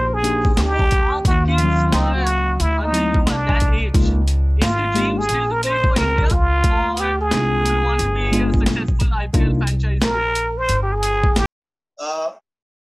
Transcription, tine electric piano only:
0, 0, Header, 1, 2, 480
1, 0, Start_track
1, 0, Key_signature, -3, "minor"
1, 0, Tempo, 674157
1, 890, Time_signature, 4, 2, 24, 8
1, 8159, End_track
2, 0, Start_track
2, 0, Title_t, "Tine electric piano"
2, 0, Program_c, 0, 4
2, 0, Note_on_c, 0, 58, 54
2, 0, Note_on_c, 0, 62, 51
2, 0, Note_on_c, 0, 63, 49
2, 0, Note_on_c, 0, 67, 65
2, 132, Note_off_c, 0, 58, 0
2, 134, Note_off_c, 0, 62, 0
2, 134, Note_off_c, 0, 63, 0
2, 136, Note_off_c, 0, 67, 0
2, 164, Note_on_c, 0, 58, 61
2, 169, Note_on_c, 0, 62, 58
2, 170, Note_on_c, 0, 63, 57
2, 174, Note_on_c, 0, 67, 70
2, 354, Note_off_c, 0, 58, 0
2, 356, Note_off_c, 0, 62, 0
2, 357, Note_off_c, 0, 63, 0
2, 358, Note_off_c, 0, 67, 0
2, 1124, Note_on_c, 0, 53, 53
2, 1126, Note_on_c, 0, 58, 59
2, 1130, Note_on_c, 0, 61, 58
2, 1131, Note_on_c, 0, 77, 71
2, 1169, Note_on_c, 0, 54, 70
2, 1185, Note_off_c, 0, 53, 0
2, 1813, Note_off_c, 0, 58, 0
2, 1814, Note_off_c, 0, 61, 0
2, 1815, Note_off_c, 0, 77, 0
2, 1834, Note_off_c, 0, 54, 0
2, 2083, Note_on_c, 0, 54, 66
2, 2085, Note_on_c, 0, 57, 53
2, 2087, Note_on_c, 0, 60, 62
2, 2091, Note_on_c, 0, 64, 67
2, 2273, Note_off_c, 0, 54, 0
2, 2274, Note_off_c, 0, 57, 0
2, 2275, Note_off_c, 0, 60, 0
2, 2277, Note_off_c, 0, 64, 0
2, 2804, Note_on_c, 0, 56, 76
2, 2806, Note_on_c, 0, 58, 71
2, 2809, Note_on_c, 0, 63, 66
2, 2811, Note_on_c, 0, 65, 80
2, 2994, Note_off_c, 0, 56, 0
2, 2995, Note_off_c, 0, 58, 0
2, 2996, Note_off_c, 0, 63, 0
2, 2997, Note_off_c, 0, 65, 0
2, 3520, Note_on_c, 0, 56, 73
2, 3522, Note_on_c, 0, 58, 65
2, 3525, Note_on_c, 0, 63, 60
2, 3529, Note_on_c, 0, 67, 84
2, 3712, Note_off_c, 0, 56, 0
2, 3713, Note_off_c, 0, 58, 0
2, 3714, Note_off_c, 0, 63, 0
2, 3716, Note_off_c, 0, 67, 0
2, 5205, Note_on_c, 0, 56, 62
2, 5208, Note_on_c, 0, 60, 54
2, 5210, Note_on_c, 0, 62, 57
2, 5213, Note_on_c, 0, 63, 54
2, 5261, Note_on_c, 0, 65, 72
2, 5270, Note_off_c, 0, 63, 0
2, 5568, Note_off_c, 0, 56, 0
2, 5570, Note_off_c, 0, 60, 0
2, 5571, Note_off_c, 0, 62, 0
2, 5597, Note_off_c, 0, 65, 0
2, 5923, Note_on_c, 0, 56, 82
2, 5926, Note_on_c, 0, 59, 70
2, 5930, Note_on_c, 0, 62, 78
2, 5933, Note_on_c, 0, 65, 88
2, 6288, Note_off_c, 0, 56, 0
2, 6289, Note_off_c, 0, 59, 0
2, 6291, Note_off_c, 0, 62, 0
2, 6292, Note_off_c, 0, 65, 0
2, 6646, Note_on_c, 0, 58, 79
2, 6648, Note_on_c, 0, 62, 79
2, 6651, Note_on_c, 0, 63, 76
2, 6653, Note_on_c, 0, 65, 86
2, 6835, Note_off_c, 0, 58, 0
2, 6836, Note_off_c, 0, 62, 0
2, 6837, Note_off_c, 0, 63, 0
2, 6838, Note_off_c, 0, 65, 0
2, 8159, End_track
0, 0, End_of_file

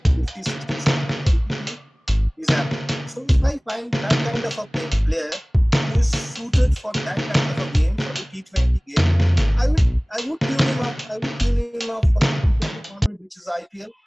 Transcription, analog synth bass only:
0, 0, Header, 1, 2, 480
1, 0, Start_track
1, 0, Tempo, 810811
1, 28, Time_signature, 4, 2, 24, 8
1, 7733, End_track
2, 0, Start_track
2, 0, Title_t, "Analog synth bass"
2, 0, Program_c, 0, 38
2, 32, Note_on_c, 0, 35, 106
2, 148, Note_off_c, 0, 35, 0
2, 1234, Note_on_c, 0, 32, 98
2, 1349, Note_off_c, 0, 32, 0
2, 1951, Note_on_c, 0, 37, 106
2, 2067, Note_off_c, 0, 37, 0
2, 2914, Note_on_c, 0, 32, 83
2, 3029, Note_off_c, 0, 32, 0
2, 3872, Note_on_c, 0, 37, 96
2, 3988, Note_off_c, 0, 37, 0
2, 5071, Note_on_c, 0, 35, 89
2, 5188, Note_off_c, 0, 35, 0
2, 5313, Note_on_c, 0, 41, 95
2, 5552, Note_on_c, 0, 32, 95
2, 5560, Note_off_c, 0, 41, 0
2, 5765, Note_off_c, 0, 32, 0
2, 5791, Note_on_c, 0, 35, 99
2, 5907, Note_off_c, 0, 35, 0
2, 6751, Note_on_c, 0, 30, 85
2, 6867, Note_off_c, 0, 30, 0
2, 7711, Note_on_c, 0, 35, 104
2, 7733, Note_off_c, 0, 35, 0
2, 7733, End_track
0, 0, End_of_file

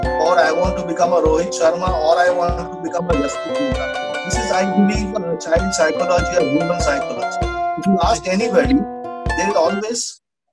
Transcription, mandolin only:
0, 0, Header, 1, 2, 480
1, 0, Start_track
1, 0, Tempo, 616016
1, 24, Time_signature, 4, 2, 24, 8
1, 7649, End_track
2, 0, Start_track
2, 0, Title_t, "Mandolin"
2, 0, Program_c, 0, 25
2, 38, Note_on_c, 0, 81, 82
2, 187, Note_off_c, 0, 81, 0
2, 198, Note_on_c, 0, 77, 85
2, 347, Note_off_c, 0, 77, 0
2, 357, Note_on_c, 0, 74, 83
2, 1762, Note_off_c, 0, 74, 0
2, 2435, Note_on_c, 0, 72, 81
2, 2441, Note_on_c, 0, 76, 80
2, 2581, Note_off_c, 0, 72, 0
2, 2589, Note_off_c, 0, 76, 0
2, 2597, Note_on_c, 0, 72, 64
2, 2606, Note_on_c, 0, 76, 71
2, 2741, Note_off_c, 0, 72, 0
2, 2752, Note_off_c, 0, 76, 0
2, 2762, Note_on_c, 0, 72, 77
2, 2770, Note_on_c, 0, 76, 72
2, 2905, Note_off_c, 0, 72, 0
2, 2912, Note_off_c, 0, 76, 0
2, 2915, Note_on_c, 0, 74, 75
2, 2921, Note_on_c, 0, 78, 89
2, 3059, Note_off_c, 0, 74, 0
2, 3068, Note_on_c, 0, 74, 66
2, 3070, Note_off_c, 0, 78, 0
2, 3079, Note_on_c, 0, 78, 79
2, 3215, Note_off_c, 0, 74, 0
2, 3222, Note_off_c, 0, 78, 0
2, 3224, Note_on_c, 0, 74, 73
2, 3231, Note_on_c, 0, 78, 87
2, 3375, Note_off_c, 0, 74, 0
2, 3379, Note_off_c, 0, 78, 0
2, 3388, Note_on_c, 0, 78, 70
2, 3396, Note_on_c, 0, 81, 79
2, 3524, Note_off_c, 0, 78, 0
2, 3528, Note_on_c, 0, 74, 84
2, 3531, Note_off_c, 0, 81, 0
2, 3534, Note_on_c, 0, 78, 95
2, 3835, Note_off_c, 0, 74, 0
2, 3851, Note_off_c, 0, 78, 0
2, 4356, Note_on_c, 0, 77, 87
2, 4507, Note_off_c, 0, 77, 0
2, 4521, Note_on_c, 0, 74, 76
2, 4669, Note_off_c, 0, 74, 0
2, 4671, Note_on_c, 0, 77, 72
2, 4813, Note_off_c, 0, 77, 0
2, 4822, Note_on_c, 0, 77, 102
2, 4980, Note_off_c, 0, 77, 0
2, 4986, Note_on_c, 0, 74, 88
2, 5142, Note_off_c, 0, 74, 0
2, 5145, Note_on_c, 0, 77, 82
2, 5290, Note_off_c, 0, 77, 0
2, 5300, Note_on_c, 0, 77, 96
2, 5458, Note_off_c, 0, 77, 0
2, 5464, Note_on_c, 0, 74, 74
2, 5620, Note_off_c, 0, 74, 0
2, 5625, Note_on_c, 0, 77, 78
2, 5777, Note_off_c, 0, 77, 0
2, 5787, Note_on_c, 0, 77, 88
2, 6715, Note_off_c, 0, 77, 0
2, 7242, Note_on_c, 0, 81, 104
2, 7387, Note_off_c, 0, 81, 0
2, 7404, Note_on_c, 0, 86, 91
2, 7548, Note_off_c, 0, 86, 0
2, 7552, Note_on_c, 0, 77, 74
2, 7649, Note_off_c, 0, 77, 0
2, 7649, End_track
0, 0, End_of_file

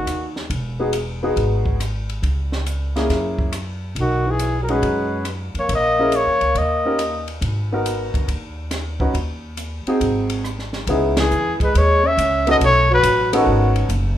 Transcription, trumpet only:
0, 0, Header, 1, 2, 480
1, 0, Start_track
1, 0, Key_signature, 5, "minor"
1, 0, Tempo, 432277
1, 554, Time_signature, 4, 2, 24, 8
1, 12083, Key_signature, 4, "minor"
1, 15734, End_track
2, 0, Start_track
2, 0, Title_t, "Trumpet"
2, 0, Program_c, 0, 56
2, 0, Note_on_c, 0, 66, 65
2, 387, Note_off_c, 0, 66, 0
2, 4453, Note_on_c, 0, 66, 72
2, 4782, Note_on_c, 0, 68, 77
2, 4799, Note_off_c, 0, 66, 0
2, 5129, Note_off_c, 0, 68, 0
2, 5143, Note_on_c, 0, 70, 53
2, 5236, Note_on_c, 0, 71, 72
2, 5253, Note_off_c, 0, 70, 0
2, 5860, Note_off_c, 0, 71, 0
2, 6212, Note_on_c, 0, 73, 73
2, 6338, Note_off_c, 0, 73, 0
2, 6385, Note_on_c, 0, 75, 87
2, 6837, Note_on_c, 0, 73, 81
2, 6853, Note_off_c, 0, 75, 0
2, 7305, Note_on_c, 0, 75, 74
2, 7322, Note_off_c, 0, 73, 0
2, 8097, Note_off_c, 0, 75, 0
2, 12432, Note_on_c, 0, 68, 83
2, 12864, Note_off_c, 0, 68, 0
2, 12922, Note_on_c, 0, 71, 77
2, 13078, Note_on_c, 0, 73, 92
2, 13095, Note_off_c, 0, 71, 0
2, 13409, Note_on_c, 0, 76, 95
2, 13426, Note_off_c, 0, 73, 0
2, 13864, Note_off_c, 0, 76, 0
2, 13889, Note_on_c, 0, 75, 89
2, 13949, Note_off_c, 0, 75, 0
2, 14044, Note_on_c, 0, 73, 98
2, 14320, Note_off_c, 0, 73, 0
2, 14367, Note_on_c, 0, 71, 95
2, 14789, Note_off_c, 0, 71, 0
2, 14845, Note_on_c, 0, 66, 65
2, 15267, Note_off_c, 0, 66, 0
2, 15734, End_track
0, 0, End_of_file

